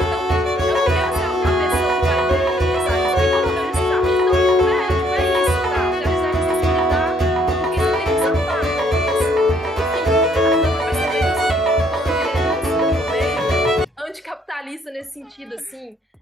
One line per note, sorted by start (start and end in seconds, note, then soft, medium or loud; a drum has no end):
0.00 0.17 A2 medium
0.00 0.18 F#3 medium
0.00 0.18 C#4 medium
0.00 0.16 F#4 medium
0.00 0.31 A4 medium
0.00 bodhran medium
0.17 0.29 F#3 soft
0.17 0.30 C#4 soft
0.17 0.30 F#4 soft
0.29 0.58 A2 medium
0.29 0.60 F#3 medium
0.29 0.60 C#4 medium
0.29 0.45 F#4 medium
0.29 0.61 F#4 medium
0.29 bodhran medium
0.46 0.57 D5 medium
0.57 0.76 A2 medium
0.57 0.76 F#3 medium
0.57 0.75 C#4 medium
0.57 0.73 C#5 loud
0.57 bodhran medium
0.62 0.74 F#4 medium
0.74 0.89 C#4 soft
0.74 0.88 F#4 medium
0.74 0.88 C#5 medium
0.74 bodhran medium
0.78 0.89 F#3 soft
0.86 1.15 G#2 medium
0.86 1.16 E3 medium
0.86 1.17 B3 medium
0.86 1.19 F#4 medium
0.86 1.12 B4 loud
0.86 bodhran medium
1.04 bodhran medium
1.13 1.33 G#2 medium
1.13 1.44 A4 medium
1.13 bodhran medium
1.17 1.33 E3 medium
1.17 1.33 B3 medium
1.17 1.32 F#4 medium
1.33 1.45 E3 soft
1.33 1.45 B3 soft
1.33 1.46 F#4 soft
1.42 1.72 G#2 medium
1.42 1.73 E3 medium
1.42 1.74 B3 medium
1.42 1.73 G#4 medium
1.42 bodhran medium
1.47 1.76 F#4 medium
1.72 2.02 G#2 medium
1.72 2.03 E3 medium
1.72 2.04 B3 medium
1.72 2.00 B4 loud
1.72 bodhran medium
1.76 2.05 F#4 medium
1.90 bodhran medium
2.01 2.30 G#2 medium
2.01 2.31 E3 medium
2.01 2.32 B3 medium
2.01 2.31 B4 medium
2.01 bodhran medium
2.05 2.33 F#4 medium
2.19 bodhran medium
2.29 2.47 G#2 medium
2.29 2.48 E3 medium
2.29 2.48 B3 medium
2.29 2.59 C#5 medium
2.29 bodhran medium
2.34 2.47 F#4 medium
2.47 2.59 E3 soft
2.47 2.60 B3 soft
2.47 2.60 F#4 soft
2.47 bodhran medium
2.58 2.88 G#2 medium
2.58 2.89 E3 medium
2.58 2.89 B3 medium
2.58 2.76 B4 medium
2.58 bodhran medium
2.62 2.91 F#4 medium
2.74 2.88 E5 medium
2.74 bodhran medium
2.86 3.17 G#2 medium
2.86 3.18 E3 medium
2.86 3.14 D5 loud
2.86 bodhran medium
2.91 3.19 B3 medium
2.91 3.19 F#4 medium
3.05 bodhran medium
3.15 3.45 A2 medium
3.15 3.45 C#5 medium
3.15 bodhran medium
3.19 3.47 F#3 medium
3.19 3.47 C#4 medium
3.19 3.49 F#4 medium
3.33 bodhran medium
3.44 3.63 A2 medium
3.44 3.63 F#3 medium
3.44 3.71 B4 medium
3.44 bodhran medium
3.48 3.63 C#4 medium
3.48 3.62 F#4 medium
3.63 3.75 F#3 soft
3.63 3.76 C#4 soft
3.63 3.75 F#4 soft
3.72 4.03 A2 medium
3.72 4.00 A4 medium
3.72 bodhran medium
3.76 4.04 F#3 medium
3.76 4.04 C#4 medium
3.76 4.06 F#4 medium
4.02 4.32 A2 medium
4.02 4.33 F#3 medium
4.02 4.33 C#4 medium
4.02 4.30 B4 medium
4.02 bodhran medium
4.06 4.34 F#4 medium
4.19 bodhran medium
4.31 4.59 A2 medium
4.31 4.61 F#3 medium
4.31 4.61 C#4 medium
4.31 4.63 F#4 medium
4.31 4.61 C#5 loud
4.31 bodhran medium
4.49 bodhran medium
4.59 4.77 A2 medium
4.59 4.78 F#3 soft
4.59 4.78 C#4 medium
4.59 4.76 F#4 medium
4.59 4.77 A4 medium
4.59 bodhran medium
4.76 4.90 C#4 soft
4.76 4.90 F#4 soft
4.76 4.89 G#4 loud
4.80 4.89 F#3 soft
4.88 5.17 A2 medium
4.88 5.19 F#3 medium
4.88 5.19 C#4 medium
4.88 5.03 F#4 medium
4.88 5.20 F#4 medium
4.88 bodhran medium
5.04 5.18 D5 medium
5.17 5.35 A2 medium
5.17 5.35 F#3 medium
5.17 5.35 C#4 medium
5.17 5.48 C#5 loud
5.17 bodhran medium
5.21 5.33 F#4 medium
5.34 5.47 F#3 soft
5.34 5.47 C#4 soft
5.34 5.47 F#4 soft
5.34 bodhran medium
5.47 5.74 G#2 medium
5.47 5.76 E3 medium
5.47 5.76 B3 medium
5.47 5.77 F#4 medium
5.47 5.65 B4 loud
5.47 bodhran medium
5.64 5.76 A4 medium
5.64 bodhran medium
5.75 5.92 G#2 medium
5.75 5.92 E3 medium
5.75 5.92 B3 medium
5.75 5.90 F#4 medium
5.75 5.92 G#4 medium
5.75 bodhran medium
5.92 6.04 E3 soft
5.92 6.04 B3 soft
5.92 6.04 F#4 soft
5.92 5.98 F#4 medium
6.03 6.31 G#2 medium
6.03 6.33 E3 medium
6.03 6.33 B3 medium
6.03 7.44 E4 medium
6.03 6.34 F#4 medium
6.03 bodhran medium
6.32 6.49 G#2 medium
6.32 6.50 E3 medium
6.32 6.49 B3 medium
6.32 6.47 F#4 medium
6.32 bodhran medium
6.48 6.62 E3 soft
6.48 6.62 B3 medium
6.48 6.62 F#4 medium
6.48 bodhran medium
6.62 6.88 G#2 medium
6.62 6.90 E3 medium
6.62 6.91 B3 medium
6.62 6.91 F#4 medium
6.62 bodhran medium
6.79 bodhran medium
6.90 7.06 G#2 medium
6.90 7.07 E3 medium
6.90 7.06 B3 medium
6.90 7.05 F#4 medium
6.90 bodhran medium
7.06 7.19 E3 soft
7.06 7.19 B3 medium
7.06 7.19 F#4 soft
7.19 7.46 G#2 medium
7.19 7.47 E3 medium
7.19 7.48 B3 medium
7.19 7.49 F#4 medium
7.19 bodhran medium
7.36 bodhran medium
7.48 7.64 G#2 medium
7.48 7.65 E3 medium
7.48 7.64 B3 medium
7.48 7.63 F#4 medium
7.48 bodhran medium
7.64 7.77 E3 soft
7.64 7.78 B3 soft
7.64 7.77 F#4 medium
7.64 bodhran medium
7.77 7.93 A2 medium
7.77 7.94 E3 medium
7.77 7.93 C#4 medium
7.77 7.92 E4 medium
7.77 7.96 F#4 loud
7.77 bodhran medium
7.93 8.05 E3 soft
7.93 8.06 C#4 soft
7.93 8.06 E4 soft
7.93 8.08 G4 medium
7.93 bodhran medium
8.06 8.34 A2 medium
8.06 8.35 E3 medium
8.06 8.35 C#4 medium
8.06 8.35 E4 medium
8.06 8.21 A4 medium
8.06 bodhran medium
8.22 8.28 C#5 medium
8.22 bodhran medium
8.34 8.50 G2 medium
8.34 8.51 D3 medium
8.34 8.50 B3 medium
8.34 8.49 D4 medium
8.34 8.51 D5 medium
8.34 bodhran medium
8.50 8.62 D3 soft
8.50 8.62 B3 soft
8.50 8.63 D4 medium
8.50 8.64 E5 medium
8.50 bodhran medium
8.62 8.79 G2 medium
8.62 8.79 D3 medium
8.62 8.79 B3 medium
8.62 8.77 D4 medium
8.62 8.80 D5 loud
8.62 bodhran medium
8.78 8.92 D3 soft
8.78 8.92 B3 soft
8.78 8.91 D4 medium
8.78 8.93 C#5 medium
8.78 bodhran medium
8.91 9.08 A2 medium
8.91 9.08 F#3 medium
8.91 9.08 A3 medium
8.91 9.06 D4 medium
8.91 9.09 D5 loud
8.91 bodhran medium
9.07 9.19 F#3 soft
9.07 9.20 A3 soft
9.07 9.20 D4 soft
9.07 9.23 C#5 loud
9.07 bodhran medium
9.20 9.48 A2 medium
9.20 9.49 F#3 medium
9.20 9.49 A3 medium
9.20 9.50 D4 medium
9.20 9.39 B4 medium
9.20 bodhran medium
9.37 9.53 A4 medium
9.37 bodhran medium
9.48 9.65 G2 soft
9.48 9.65 G3 soft
9.48 9.64 B3 medium
9.48 9.62 E4 medium
9.48 9.69 G4 medium
9.48 bodhran medium
9.63 9.76 G3 soft
9.63 9.77 B3 soft
9.63 9.77 E4 medium
9.63 bodhran medium
9.68 9.80 A4 medium
9.76 9.93 G2 medium
9.76 9.93 G3 medium
9.76 9.93 B3 medium
9.76 9.91 E4 medium
9.76 10.07 B4 medium
9.76 bodhran medium
9.92 10.05 G3 soft
9.92 10.06 B3 medium
9.92 10.05 E4 medium
9.92 bodhran medium
10.05 10.22 A2 medium
10.05 10.22 E3 medium
10.05 10.22 C#4 medium
10.05 10.20 E4 medium
10.05 10.25 A4 loud
10.05 bodhran medium
10.21 10.33 E3 soft
10.21 10.33 C#4 soft
10.21 10.34 E4 medium
10.21 10.37 B4 loud
10.21 bodhran medium
10.33 10.62 A2 medium
10.33 10.63 E3 medium
10.33 10.63 C#4 medium
10.33 10.64 E4 medium
10.33 10.55 C#5 loud
10.33 bodhran medium
10.52 10.67 E5 loud
10.52 bodhran medium
10.62 10.79 G2 soft
10.62 10.79 D3 medium
10.62 10.79 B3 medium
10.62 10.77 D4 medium
10.62 10.83 D5 medium
10.62 bodhran medium
10.78 10.92 D3 soft
10.78 10.92 B3 soft
10.78 10.91 D4 soft
10.78 10.93 F#5 medium
10.78 bodhran medium
10.92 11.08 G2 medium
10.92 11.09 D3 medium
10.92 11.08 B3 medium
10.92 11.07 D4 medium
10.92 11.08 G5 loud
10.92 bodhran medium
11.08 11.21 D3 soft
11.08 11.21 B3 medium
11.08 11.21 D4 medium
11.08 11.24 G5 medium
11.08 bodhran medium
11.21 11.37 A2 medium
11.21 11.37 F#3 medium
11.21 11.37 A3 medium
11.21 11.36 D4 medium
11.21 11.37 F#5 loud
11.21 bodhran medium
11.37 11.49 F#3 soft
11.37 11.49 A3 soft
11.37 11.49 D4 medium
11.37 11.52 F#5 loud
11.37 bodhran medium
11.49 11.78 A2 medium
11.49 11.78 F#3 medium
11.49 11.78 A3 medium
11.49 11.79 D4 medium
11.49 11.68 E5 medium
11.49 bodhran medium
11.66 11.81 D5 medium
11.66 bodhran medium
11.78 11.94 G2 soft
11.78 11.95 G3 soft
11.78 11.94 B3 medium
11.78 11.92 E4 medium
11.78 12.10 C#5 medium
11.78 bodhran medium
11.94 12.05 G3 soft
11.94 12.06 B3 soft
11.94 12.06 E4 soft
11.94 bodhran medium
12.05 12.22 G2 medium
12.05 12.23 G3 medium
12.05 12.23 B3 medium
12.05 12.21 E4 medium
12.05 12.26 B4 loud
12.05 bodhran medium
12.22 12.36 G3 soft
12.22 12.36 B3 soft
12.22 12.35 E4 medium
12.22 12.37 A4 medium
12.22 bodhran medium
12.34 12.51 A2 medium
12.34 12.52 E3 medium
12.34 12.52 C#4 medium
12.34 12.51 E4 medium
12.34 12.54 F#4 loud
12.34 bodhran medium
12.50 12.64 C#4 soft
12.50 12.64 E4 soft
12.50 12.66 G4 medium
12.50 bodhran medium
12.55 12.63 E3 soft
12.63 12.92 A2 medium
12.63 12.92 E3 medium
12.63 12.93 C#4 medium
12.63 12.93 E4 medium
12.63 12.83 A4 medium
12.63 bodhran medium
12.79 12.90 C#5 medium
12.79 bodhran medium
12.89 13.08 G2 medium
12.89 13.12 D5 medium
12.89 12.94 E5 medium
12.89 bodhran medium
12.94 13.09 D3 medium
12.94 13.08 B3 medium
12.94 13.06 D4 medium
13.07 13.20 D3 soft
13.07 13.20 B3 soft
13.07 13.20 D4 medium
13.07 13.23 E5 medium
13.07 bodhran soft
13.20 13.37 G2 medium
13.20 13.37 D3 medium
13.20 13.37 B3 medium
13.20 13.35 D4 medium
13.20 13.37 D5 medium
13.20 bodhran medium
13.37 13.48 D3 soft
13.37 13.50 B3 soft
13.37 13.49 D4 medium
13.37 13.52 C#5 medium
13.37 bodhran medium
13.49 13.65 A2 medium
13.49 13.65 D3 medium
13.49 13.64 A3 medium
13.49 13.63 F#4 medium
13.49 13.66 D5 loud
13.49 bodhran medium
13.64 13.76 D3 soft
13.64 13.77 A3 soft
13.64 13.77 F#4 medium
13.64 13.77 E5 medium
13.64 bodhran medium
13.76 13.85 A2 medium
13.76 13.85 D3 medium
13.76 13.85 A3 medium
13.76 13.85 F#4 medium
13.76 13.85 F#5 medium
13.76 bodhran medium